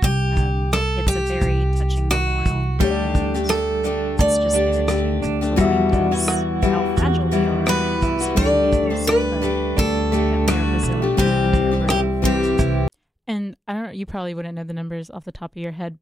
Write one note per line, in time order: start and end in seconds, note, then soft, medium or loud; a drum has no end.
0.02 1.37 C2 medium
0.02 0.73 G4 medium
0.02 kick loud
0.02 shaker medium
0.37 kick medium
0.37 shaker soft
0.73 1.05 A4 medium
0.73 cross-stick loud
0.73 shaker medium
1.07 2.10 G4 medium
1.07 kick medium
1.07 shaker soft
1.26 shaker soft
1.41 2.42 C2 medium
1.41 kick medium
1.41 shaker medium
1.76 shaker soft
1.95 shaker soft
2.11 2.80 F#4 medium
2.11 cross-stick medium
2.11 shaker medium
2.46 2.80 C2 medium
2.46 kick medium
2.46 shaker medium
2.80 4.15 D2 medium
2.80 3.34 D3 medium
2.80 5.57 G3 medium
2.80 5.55 A3 medium
2.80 3.34 A3 medium
2.80 3.34 D4 medium
2.80 3.46 G4 medium
2.80 3.33 G4 medium
2.80 5.56 G4 medium
2.80 kick loud
2.80 shaker medium
2.84 2.89 C#5 medium
2.90 5.60 D5 medium
3.15 3.83 D4 medium
3.15 kick medium
3.15 shaker soft
3.35 3.84 A3 soft
3.35 3.85 D4 soft
3.35 3.85 G4 soft
3.35 cross-stick soft
3.35 shaker soft
3.49 4.15 A4 medium
3.49 4.18 A4 medium
3.49 cross-stick loud
3.49 shaker medium
3.84 4.52 D3 medium
3.84 4.53 A3 medium
3.84 4.53 D4 soft
3.84 4.54 D4 medium
3.84 4.55 G4 medium
3.84 shaker medium
4.18 5.20 D2 loud
4.18 5.66 A4 medium
4.18 5.20 D5 medium
4.18 kick medium
4.18 shaker medium
4.53 4.87 D3 medium
4.53 4.88 A3 soft
4.53 5.21 D4 medium
4.53 4.88 D4 medium
4.53 4.88 G4 medium
4.53 shaker soft
4.73 shaker soft
4.88 5.43 D3 medium
4.88 5.66 A3 medium
4.88 5.41 A3 medium
4.88 5.41 D4 medium
4.88 5.40 G4 medium
4.88 cross-stick medium
4.88 shaker medium
5.22 5.59 D2 medium
5.22 5.66 D4 medium
5.22 shaker medium
5.41 5.57 A3 soft
5.41 5.57 D4 medium
5.41 5.57 G4 medium
5.41 shaker soft
5.56 6.12 E2 medium
5.56 6.94 E2 medium
5.56 6.12 B2 medium
5.56 6.12 E3 medium
5.56 8.33 G3 medium
5.56 6.12 G3 medium
5.56 8.37 G3 medium
5.56 6.11 E4 medium
5.56 6.10 F#4 medium
5.56 8.34 F#4 medium
5.56 kick loud
5.56 shaker medium
5.61 8.35 E5 medium
5.92 6.12 D4 medium
5.92 kick medium
5.92 shaker soft
6.11 6.61 E3 soft
6.11 6.62 G3 soft
6.11 6.61 E4 soft
6.11 6.62 E4 soft
6.11 6.63 F#4 medium
6.11 cross-stick soft
6.28 6.96 F#4 medium
6.28 cross-stick loud
6.28 shaker medium
6.62 7.30 E3 medium
6.62 7.32 G3 medium
6.62 7.31 E4 medium
6.62 7.32 E4 medium
6.62 7.32 F#4 medium
6.62 kick medium
6.62 shaker soft
6.97 8.02 E2 medium
6.97 8.45 F#4 medium
6.97 kick medium
6.97 shaker medium
7.31 7.65 E3 medium
7.31 7.65 G3 medium
7.31 8.02 E4 medium
7.31 7.66 E4 medium
7.31 7.66 F#4 medium
7.31 shaker soft
7.66 8.21 E3 medium
7.66 8.21 G3 medium
7.66 8.45 B3 medium
7.66 8.20 E4 medium
7.66 8.19 F#4 medium
7.66 8.37 B4 medium
7.66 cross-stick loud
7.66 shaker medium
8.02 8.35 C2 medium
8.02 8.46 E4 medium
8.02 kick medium
8.02 shaker soft
8.21 8.36 E3 soft
8.21 8.36 G3 soft
8.21 8.36 E4 soft
8.21 8.37 F#4 medium
8.21 shaker medium
8.35 9.74 D2 medium
8.35 8.91 D3 medium
8.35 11.13 G3 medium
8.35 10.47 G3 medium
8.35 8.91 A3 medium
8.35 8.90 D4 medium
8.35 11.14 D4 medium
8.35 8.89 G4 medium
8.35 8.91 D5 medium
8.35 kick loud
8.35 shaker medium
8.39 8.46 G4 medium
8.46 11.18 A4 medium
8.72 9.41 A3 medium
8.72 kick medium
8.72 shaker soft
8.90 9.41 A3 soft
8.90 9.41 D4 soft
8.90 9.42 G4 soft
8.90 9.07 C5 medium
8.90 cross-stick soft
9.07 9.76 D4 medium
9.07 9.78 B4 loud
9.07 cross-stick loud
9.07 shaker medium
9.42 10.11 D3 medium
9.42 10.11 A3 soft
9.42 10.12 A3 medium
9.42 10.12 D4 medium
9.42 10.14 G4 medium
9.42 shaker soft
9.77 10.79 D2 loud
9.77 11.26 D4 medium
9.77 10.47 A4 medium
9.77 kick medium
9.77 shaker medium
10.12 10.46 D3 medium
10.12 10.81 A3 medium
10.12 10.47 A3 medium
10.12 10.47 D4 medium
10.12 10.49 G4 medium
10.12 shaker soft
10.48 11.02 D3 medium
10.48 11.18 G3 medium
10.48 11.02 A3 medium
10.48 11.02 D4 medium
10.48 11.19 F#4 medium
10.48 cross-stick loud
10.48 shaker medium
10.83 11.16 B1 medium
10.83 11.26 A3 medium
10.83 shaker medium
11.02 11.18 A3 soft
11.02 11.18 D4 soft
11.02 11.18 G4 medium
11.17 12.55 C2 medium
11.17 11.72 C3 medium
11.17 11.73 E3 medium
11.17 12.88 G3 medium
11.17 11.72 G3 medium
11.17 11.71 C4 medium
11.17 11.26 D4 soft
11.17 11.70 G4 medium
11.17 11.89 G4 medium
11.17 kick loud
11.17 shaker medium
11.21 12.88 C5 medium
11.26 12.88 E4 medium
11.53 12.23 C4 medium
11.53 kick medium
11.53 shaker soft
11.71 12.21 G3 soft
11.71 12.22 C4 soft
11.71 12.23 G4 soft
11.71 cross-stick soft
11.88 12.58 E4 medium
11.88 11.99 G4 medium
11.88 cross-stick loud
11.88 shaker medium
12.22 12.88 E3 medium
12.22 12.88 G3 medium
12.22 12.88 C4 medium
12.22 12.88 G4 medium
12.22 kick medium
12.22 shaker soft
12.44 shaker soft
12.59 12.88 C2 medium
12.59 12.88 E4 medium
12.59 kick medium
12.59 shaker medium